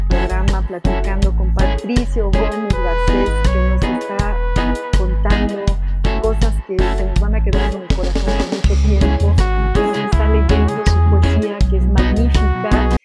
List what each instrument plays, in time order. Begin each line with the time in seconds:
Already playing: sub bass F#1
0.10 clean electric guitar F#3 C#4 E4 A4, upright piano F#4 A4 E5, kick, open hi-hat
0.30 sub bass G#1, closed hi-hat
0.48 sub bass G#1, kick, cross-stick, closed hi-hat
0.84 sub bass F#1, clean electric guitar F#3 C#4 E4 A4, upright piano F#4 A4 E5, kick, closed hi-hat
1.04 closed hi-hat
1.22 sub bass A1, kick, closed hi-hat
1.59 sub bass G#1, clean electric guitar G#3 C#4 E4 G#4, upright piano G#4 A4 C#5, kick, closed hi-hat
1.78 closed hi-hat
1.96 sub bass F#1, kick, cross-stick, closed hi-hat
2.33 clean electric guitar G#3 C#4 E4 G#4, upright piano G#4 A4 C#5, flugelhorn G#4, kick, closed hi-hat
2.52 closed hi-hat
2.70 sub bass E1, flugelhorn B4, kick, closed hi-hat
3.07 clean electric guitar E3 B3 D#4 G#4, upright piano E4 G#4 D#5, kick, closed hi-hat
3.26 sub bass G#1, closed hi-hat
3.44 sub bass B1, flugelhorn C#5, kick, cross-stick, closed hi-hat
3.77 flugelhorn C#5
3.82 clean electric guitar E3 B3 D#4 G#4, upright piano E4 G#4 D#5, flugelhorn B4, kick, closed hi-hat
4.01 closed hi-hat
4.19 sub bass E1, flugelhorn B4, kick, closed hi-hat
4.56 sub bass F#1, clean electric guitar E3 B3 D#4 G#4, upright piano E4 G#4 D#5, kick, closed hi-hat
4.75 closed hi-hat
4.93 sub bass G#1, kick, cross-stick, closed hi-hat
5.30 clean electric guitar E3 B3 D#4 G#4, upright piano E4 G#4 D#5, kick, cross-stick, closed hi-hat
5.49 closed hi-hat
5.67 sub bass F#1, kick, closed hi-hat
6.04 clean electric guitar A3 C#4 E4 A4, upright piano F#4 A4 E5, kick, closed hi-hat
6.24 sub bass G#1, closed hi-hat
6.42 sub bass G#1, kick, cross-stick, closed hi-hat
6.79 sub bass F#1, clean electric guitar A3 C#4 E4 A4, upright piano F#4 A4 E5, kick, open hi-hat
6.98 closed hi-hat
7.16 sub bass A1, kick, closed hi-hat
7.53 sub bass G#1, clean electric guitar G#3 C#4 E4 G#4, upright piano G#4 A4 C#5, kick, open hi-hat
7.72 closed hi-hat
7.90 sub bass F#1, kick, snare
8.03 snare
8.15 snare
8.26 clean electric guitar G#3 C#4 E4 G#4, upright piano G#4 A4 C#5, snare
8.40 snare
8.52 snare
8.64 sub bass C#2, kick, crash
8.84 tonewheel organ C#3 G#3
9.01 clean electric guitar G#3 C#4 E4 G#4, tonewheel organ C#4 E4 G#4, upright piano E4 G#4 C#5, kick, closed hi-hat
9.20 sub bass E2, tonewheel organ C#3 G#3, closed hi-hat
9.38 sub bass G#1, flugelhorn F#4, kick, cross-stick, closed hi-hat
9.58 tonewheel organ C#3 G#3
9.75 clean electric guitar G#3 C#4 E4 G#4, tonewheel organ C#4 E4 G#4, upright piano E4 G#4 C#5, flugelhorn G#4, kick, closed hi-hat
9.93 tonewheel organ C#3 G#3, clean electric guitar G#3 C#4 E4 G#4, closed hi-hat
10.12 sub bass C#2, flugelhorn E4, kick, closed hi-hat
10.31 tonewheel organ C#3 G#3
10.49 sub bass D#2, clean electric guitar G#3 C#4 E4 G#4, tonewheel organ C#4 E4 G#4, upright piano E4 G#4 C#5, flugelhorn F#4, kick, closed hi-hat
10.68 tonewheel organ C#3 G#3, flugelhorn G#4, closed hi-hat
10.86 sub bass E2, kick, cross-stick, closed hi-hat
11.05 tonewheel organ C#3 G#3
11.22 clean electric guitar G#3 C#4 E4 G#4, tonewheel organ C#4 E4 G#4, upright piano E4 G#4 C#5, kick, closed hi-hat
11.42 tonewheel organ E4 G#4, closed hi-hat
11.61 sub bass B1, kick, closed hi-hat
11.80 tonewheel organ B2 F#3
11.97 clean electric guitar B3 D#4 F#4 B4, tonewheel organ B3 D#4 F#4, upright piano F#4 B4 D#5, kick, closed hi-hat
12.16 sub bass C#2, tonewheel organ B2 F#3, closed hi-hat
12.34 sub bass C#2, flugelhorn F#4, kick, cross-stick, closed hi-hat
12.54 tonewheel organ B2 F#3
12.71 sub bass B1, clean electric guitar B3 D#4 F#4 B4, tonewheel organ B3 D#4 F#4, upright piano F#4 B4 D#5, flugelhorn G#4, kick, closed hi-hat
12.91 tonewheel organ B2 F#3, clean electric guitar B3 D#4 F#4 B4, cross-stick, closed hi-hat